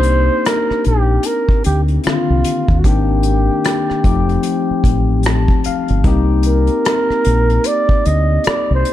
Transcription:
Already playing: fingered electric bass C2, tine electric piano A#3 C4 D4 D#4 G4, flugelhorn C5
0.03 closed hi-hat
0.45 flugelhorn A#4, cross-stick, closed hi-hat
0.71 muted fingered electric bass stroke, cross-stick
0.84 fingered electric bass A#1, flugelhorn G4, closed hi-hat
1.23 flugelhorn A#4, closed hi-hat
1.49 muted fingered electric bass stroke, kick
1.64 fingered electric bass D2, flugelhorn G4, closed hi-hat
1.88 closed hi-hat
2.04 tine electric piano D3 A#3 C4 D4 F4, flugelhorn F4, muted fingered electric bass stroke, cross-stick, closed hi-hat
2.12 tine electric piano D#3
2.30 fingered electric bass C2
2.44 closed hi-hat
2.68 fingered electric bass D#2, kick
2.80 flugelhorn F#4
2.84 fingered electric bass G#1, tine electric piano D#3 A#3 C4 D4 G4, flugelhorn G4, kick, closed hi-hat
3.23 closed hi-hat
3.64 cross-stick, closed hi-hat
3.90 muted fingered electric bass stroke, cross-stick
4.04 fingered electric bass F1, tine electric piano F3 A3 C4 D#4 G4, kick, closed hi-hat
4.29 closed hi-hat
4.43 closed hi-hat
4.71 muted fingered electric bass stroke
4.84 fingered electric bass A1, kick, closed hi-hat
5.23 tine electric piano A5, cross-stick, closed hi-hat
5.48 kick
5.64 tine electric piano F5, muted fingered electric bass stroke, closed hi-hat
5.88 fingered electric bass G1, closed hi-hat
6.04 fingered electric bass C2, tine electric piano A#3 C4 D#4 G4, kick, closed hi-hat
6.43 closed hi-hat
6.47 flugelhorn A#4
6.67 closed hi-hat
6.85 cross-stick, closed hi-hat
7.10 muted fingered electric bass stroke, cross-stick
7.25 fingered electric bass A#1, closed hi-hat
7.50 closed hi-hat
7.64 flugelhorn D5, closed hi-hat
7.89 muted fingered electric bass stroke, kick
8.05 fingered electric bass D2, flugelhorn D#5, closed hi-hat
8.44 flugelhorn D5, muted fingered electric bass stroke, cross-stick, closed hi-hat
8.71 fingered electric bass C2, flugelhorn C5
8.85 closed hi-hat

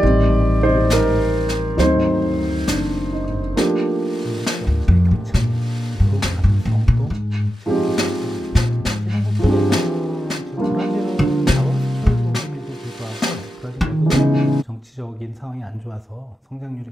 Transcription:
Already playing: upright piano G4 D5
0.00 upright bass A1, upright piano D#3 G3 C4, brush sweep
0.63 upright piano D#4 C5
0.90 upright piano D#4 A#4, snare, hi-hat pedal
1.49 snare
1.77 upright bass D2, upright piano D#3 F#3 A3 D#4 C5, brush sweep, snare
1.82 upright piano C4
2.68 upright bass F#1, upright piano D4, snare, hi-hat pedal
3.12 upright piano D#4
3.56 upright piano F3 A3 A#3 D4 G4, brush sweep, snare
4.46 snare
4.67 upright bass D2
4.88 upright bass F2
5.11 upright bass A2
5.34 upright bass A#2, brush sweep, snare
6.00 upright bass G2
6.22 upright bass F2, snare
6.44 upright bass G2
6.65 upright bass A2
6.88 upright bass A#2
7.10 upright bass G#2, brush sweep
7.66 upright piano F3 G#3 C4
7.70 upright piano D#4 G4
7.98 snare
8.55 upright bass A#2, snare
8.85 upright bass G#2, brush sweep, snare
9.39 upright piano F3 G#4
9.44 upright bass G2, upright piano C4 D4
9.50 upright piano G4
9.72 snare
10.30 snare
10.57 upright piano F3 G3 A#3 D4, brush sweep
10.62 upright piano F4
11.19 upright bass D3
11.47 upright bass C3, snare
12.06 upright bass A#2
12.35 brush sweep, snare
13.22 snare
13.81 upright bass D#3
14.06 upright piano E3 G#3
14.10 upright bass C#3, upright piano B3, brush sweep, snare
14.15 upright piano C#4 D#4

